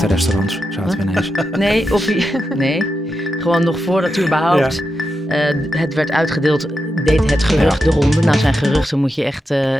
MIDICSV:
0, 0, Header, 1, 6, 480
1, 0, Start_track
1, 0, Tempo, 416667
1, 479, Time_signature, 4, 2, 24, 8
1, 10180, End_track
2, 0, Start_track
2, 0, Title_t, "Synth texture"
2, 0, Program_c, 0, 99
2, 0, Note_on_c, 0, 67, 90
2, 0, Note_on_c, 0, 79, 83
2, 489, Note_off_c, 0, 67, 0
2, 489, Note_off_c, 0, 79, 0
2, 8158, Note_on_c, 0, 81, 86
2, 8159, Note_on_c, 0, 69, 87
2, 10180, Note_off_c, 0, 69, 0
2, 10180, Note_off_c, 0, 81, 0
2, 10180, End_track
3, 0, Start_track
3, 0, Title_t, "Ambient pad"
3, 0, Program_c, 1, 92
3, 0, Note_on_c, 1, 52, 83
3, 0, Note_on_c, 1, 57, 72
3, 0, Note_on_c, 1, 62, 79
3, 0, Note_on_c, 1, 67, 71
3, 0, Note_on_c, 1, 71, 81
3, 8156, Note_off_c, 1, 67, 0
3, 8156, Note_off_c, 1, 71, 0
3, 8157, Note_off_c, 1, 57, 0
3, 8157, Note_off_c, 1, 62, 0
3, 8159, Note_off_c, 1, 52, 0
3, 10180, End_track
4, 0, Start_track
4, 0, Title_t, "Synth arpeggio sound"
4, 0, Program_c, 2, 84
4, 8159, Note_on_c, 2, 57, 88
4, 8252, Note_off_c, 2, 57, 0
4, 8278, Note_on_c, 2, 57, 108
4, 8372, Note_off_c, 2, 57, 0
4, 8639, Note_on_c, 2, 55, 88
4, 8732, Note_off_c, 2, 55, 0
4, 8759, Note_on_c, 2, 60, 111
4, 8815, Note_off_c, 2, 60, 0
4, 9120, Note_on_c, 2, 45, 76
4, 9213, Note_off_c, 2, 45, 0
4, 9240, Note_on_c, 2, 69, 78
4, 9332, Note_off_c, 2, 69, 0
4, 9480, Note_on_c, 2, 57, 78
4, 9573, Note_off_c, 2, 57, 0
4, 9598, Note_on_c, 2, 57, 100
4, 9692, Note_off_c, 2, 57, 0
4, 9958, Note_on_c, 2, 55, 78
4, 10052, Note_off_c, 2, 55, 0
4, 10078, Note_on_c, 2, 60, 107
4, 10134, Note_off_c, 2, 60, 0
4, 10180, End_track
5, 0, Start_track
5, 0, Title_t, "Acid bass"
5, 0, Program_c, 3, 38
5, 119, Note_on_c, 3, 40, 93
5, 434, Note_off_c, 3, 40, 0
5, 8160, Note_on_c, 3, 33, 87
5, 8342, Note_off_c, 3, 33, 0
5, 8399, Note_on_c, 3, 33, 113
5, 8953, Note_off_c, 3, 33, 0
5, 9000, Note_on_c, 3, 36, 93
5, 9183, Note_off_c, 3, 36, 0
5, 9238, Note_on_c, 3, 45, 98
5, 9913, Note_off_c, 3, 45, 0
5, 10080, Note_on_c, 3, 33, 95
5, 10180, Note_off_c, 3, 33, 0
5, 10180, End_track
6, 0, Start_track
6, 0, Title_t, "Drums"
6, 116, Note_on_c, 9, 42, 26
6, 231, Note_off_c, 9, 42, 0
6, 236, Note_on_c, 9, 42, 90
6, 266, Note_off_c, 9, 42, 0
6, 266, Note_on_c, 9, 42, 71
6, 297, Note_off_c, 9, 42, 0
6, 297, Note_on_c, 9, 42, 61
6, 327, Note_off_c, 9, 42, 0
6, 327, Note_on_c, 9, 42, 49
6, 357, Note_off_c, 9, 42, 0
6, 357, Note_on_c, 9, 42, 54
6, 357, Note_on_c, 9, 76, 57
6, 472, Note_off_c, 9, 42, 0
6, 472, Note_off_c, 9, 76, 0
6, 477, Note_on_c, 9, 76, 47
6, 538, Note_off_c, 9, 76, 0
6, 538, Note_on_c, 9, 76, 40
6, 598, Note_off_c, 9, 76, 0
6, 598, Note_on_c, 9, 76, 31
6, 658, Note_off_c, 9, 76, 0
6, 658, Note_on_c, 9, 76, 26
6, 718, Note_off_c, 9, 76, 0
6, 718, Note_on_c, 9, 76, 78
6, 833, Note_off_c, 9, 76, 0
6, 1078, Note_on_c, 9, 76, 46
6, 1193, Note_off_c, 9, 76, 0
6, 1318, Note_on_c, 9, 76, 49
6, 1434, Note_off_c, 9, 76, 0
6, 1558, Note_on_c, 9, 76, 81
6, 1673, Note_off_c, 9, 76, 0
6, 1918, Note_on_c, 9, 76, 49
6, 2034, Note_off_c, 9, 76, 0
6, 2158, Note_on_c, 9, 76, 50
6, 2273, Note_off_c, 9, 76, 0
6, 2399, Note_on_c, 9, 76, 73
6, 2514, Note_off_c, 9, 76, 0
6, 2759, Note_on_c, 9, 76, 47
6, 2874, Note_off_c, 9, 76, 0
6, 2998, Note_on_c, 9, 76, 45
6, 3113, Note_off_c, 9, 76, 0
6, 3237, Note_on_c, 9, 76, 76
6, 3352, Note_off_c, 9, 76, 0
6, 3598, Note_on_c, 9, 76, 22
6, 3678, Note_off_c, 9, 76, 0
6, 3678, Note_on_c, 9, 76, 30
6, 3757, Note_off_c, 9, 76, 0
6, 3757, Note_on_c, 9, 76, 41
6, 3838, Note_off_c, 9, 76, 0
6, 3838, Note_on_c, 9, 76, 50
6, 3953, Note_off_c, 9, 76, 0
6, 4078, Note_on_c, 9, 76, 78
6, 4193, Note_off_c, 9, 76, 0
6, 4677, Note_on_c, 9, 76, 50
6, 4792, Note_off_c, 9, 76, 0
6, 4917, Note_on_c, 9, 76, 67
6, 5032, Note_off_c, 9, 76, 0
6, 5277, Note_on_c, 9, 76, 49
6, 5392, Note_off_c, 9, 76, 0
6, 5516, Note_on_c, 9, 76, 48
6, 5632, Note_off_c, 9, 76, 0
6, 5756, Note_on_c, 9, 76, 69
6, 5871, Note_off_c, 9, 76, 0
6, 6116, Note_on_c, 9, 76, 50
6, 6231, Note_off_c, 9, 76, 0
6, 6356, Note_on_c, 9, 76, 49
6, 6471, Note_off_c, 9, 76, 0
6, 6596, Note_on_c, 9, 76, 69
6, 6711, Note_off_c, 9, 76, 0
6, 6956, Note_on_c, 9, 76, 50
6, 7071, Note_off_c, 9, 76, 0
6, 7196, Note_on_c, 9, 76, 47
6, 7311, Note_off_c, 9, 76, 0
6, 7436, Note_on_c, 9, 76, 71
6, 7551, Note_off_c, 9, 76, 0
6, 7796, Note_on_c, 9, 76, 47
6, 7912, Note_off_c, 9, 76, 0
6, 8037, Note_on_c, 9, 76, 49
6, 8152, Note_off_c, 9, 76, 0
6, 8157, Note_on_c, 9, 42, 56
6, 8157, Note_on_c, 9, 76, 59
6, 8273, Note_off_c, 9, 42, 0
6, 8273, Note_off_c, 9, 76, 0
6, 8276, Note_on_c, 9, 42, 27
6, 8277, Note_on_c, 9, 36, 121
6, 8392, Note_off_c, 9, 36, 0
6, 8392, Note_off_c, 9, 42, 0
6, 8397, Note_on_c, 9, 42, 100
6, 8397, Note_on_c, 9, 76, 84
6, 8512, Note_off_c, 9, 42, 0
6, 8512, Note_off_c, 9, 76, 0
6, 8517, Note_on_c, 9, 42, 55
6, 8633, Note_off_c, 9, 42, 0
6, 8637, Note_on_c, 9, 38, 126
6, 8637, Note_on_c, 9, 42, 59
6, 8752, Note_off_c, 9, 38, 0
6, 8752, Note_off_c, 9, 42, 0
6, 8758, Note_on_c, 9, 36, 103
6, 8758, Note_on_c, 9, 42, 27
6, 8758, Note_on_c, 9, 76, 52
6, 8873, Note_off_c, 9, 36, 0
6, 8873, Note_off_c, 9, 42, 0
6, 8873, Note_off_c, 9, 76, 0
6, 8878, Note_on_c, 9, 42, 98
6, 8993, Note_off_c, 9, 42, 0
6, 8998, Note_on_c, 9, 42, 53
6, 8998, Note_on_c, 9, 76, 80
6, 9113, Note_off_c, 9, 42, 0
6, 9113, Note_off_c, 9, 76, 0
6, 9119, Note_on_c, 9, 42, 56
6, 9234, Note_off_c, 9, 42, 0
6, 9238, Note_on_c, 9, 36, 123
6, 9239, Note_on_c, 9, 38, 66
6, 9239, Note_on_c, 9, 42, 28
6, 9354, Note_off_c, 9, 36, 0
6, 9354, Note_off_c, 9, 38, 0
6, 9354, Note_off_c, 9, 42, 0
6, 9359, Note_on_c, 9, 42, 99
6, 9359, Note_on_c, 9, 76, 53
6, 9359, Note_on_c, 9, 82, 83
6, 9474, Note_off_c, 9, 42, 0
6, 9474, Note_off_c, 9, 76, 0
6, 9474, Note_off_c, 9, 82, 0
6, 9479, Note_on_c, 9, 42, 56
6, 9595, Note_off_c, 9, 42, 0
6, 9600, Note_on_c, 9, 38, 119
6, 9600, Note_on_c, 9, 42, 55
6, 9600, Note_on_c, 9, 76, 80
6, 9715, Note_off_c, 9, 38, 0
6, 9715, Note_off_c, 9, 42, 0
6, 9715, Note_off_c, 9, 76, 0
6, 9719, Note_on_c, 9, 36, 118
6, 9720, Note_on_c, 9, 42, 27
6, 9834, Note_off_c, 9, 36, 0
6, 9836, Note_off_c, 9, 42, 0
6, 9840, Note_on_c, 9, 42, 96
6, 9955, Note_off_c, 9, 42, 0
6, 9960, Note_on_c, 9, 42, 56
6, 9960, Note_on_c, 9, 76, 57
6, 10076, Note_off_c, 9, 42, 0
6, 10076, Note_off_c, 9, 76, 0
6, 10080, Note_on_c, 9, 42, 59
6, 10180, Note_off_c, 9, 42, 0
6, 10180, End_track
0, 0, End_of_file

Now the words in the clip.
de echte restaurants zaten we ineens. Nee, offi- nee, gewoon nog voordat u überhaupt ja. Uh, het werd uitgedeeld, deed het gerucht ja. de ronde. Nou zijn geruchten moet je echt uh,